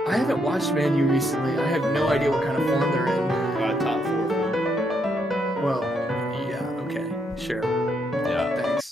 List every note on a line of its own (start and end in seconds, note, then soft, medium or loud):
0.12 0.29 B2 medium
0.12 0.24 G4 medium
0.23 0.35 E4 medium
0.35 0.54 D3 medium
0.35 0.48 F4 medium
0.48 0.60 E4 medium
0.59 0.78 F3 medium
0.59 0.84 D4 medium
0.85 1.12 E3 medium
0.85 1.09 E4 medium
1.09 1.34 F#4 medium
1.22 1.33 D3 medium
1.33 1.45 C3 medium
1.33 1.58 G4 medium
1.45 1.57 E3 medium
1.58 1.76 C#3 medium
1.58 1.82 B4 loud
1.83 2.01 A2 medium
1.83 1.95 C#5 loud
1.96 2.08 D5 medium
2.08 2.25 B2 medium
2.08 2.29 E5 loud
2.32 2.50 C#3 medium
2.32 2.53 A#4 loud
2.57 2.75 D#3 medium
2.57 2.69 B4 medium
2.67 2.81 C#5 loud
2.81 2.99 F3 medium
2.81 3.06 B4 loud
3.07 3.24 F#3 medium
3.07 3.18 A#4 loud
3.18 3.30 F#4 medium
3.29 3.47 B2 medium
3.29 3.42 G4 loud
3.44 3.55 F#4 medium
3.55 3.73 C#3 medium
3.55 3.67 E4 medium
3.67 3.79 G4 medium
3.80 3.98 D3 medium
3.80 4.05 F#4 medium
4.05 4.23 E3 medium
4.05 4.26 G4 loud
4.30 4.47 F#3 medium
4.30 4.42 A4 loud
4.43 4.54 C#5 medium
4.53 4.72 E3 medium
4.53 4.66 B4 loud
4.66 4.78 D5 medium
4.77 4.96 A3 medium
4.77 4.90 C#5 medium
4.90 5.03 D5 medium
5.04 5.22 G3 medium
5.04 5.16 E5 medium
5.17 5.29 C#5 medium
5.30 5.49 F#3 medium
5.30 5.52 B4 loud
5.56 5.75 C#3 medium
5.56 5.81 A#4 medium
5.82 6.01 A#2 medium
5.82 5.94 D5 medium
5.96 6.08 C#5 medium
6.09 6.27 B2 medium
6.09 7.38 B4 medium
6.35 6.53 C#3 medium
6.61 6.79 D3 medium
6.84 7.03 E3 medium
7.10 7.29 F#3 medium
7.38 7.56 E3 medium
7.62 8.04 B2 medium
7.62 8.81 B3 soft
7.62 7.84 A4 loud
7.88 8.09 B4 medium
8.13 8.53 D3 medium
8.13 8.25 C#5 medium
8.25 8.38 D5 medium
8.39 8.51 E5 loud
8.51 8.63 C#5 medium
8.64 8.81 C#3 medium
8.64 8.76 D5 loud
8.77 8.81 C#5 loud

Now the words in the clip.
I haven't watched Man U recently. I have no idea what kind of form they're in. Uh, top four form. Well, yeah. Okay. Sure. Yeah. Thanks.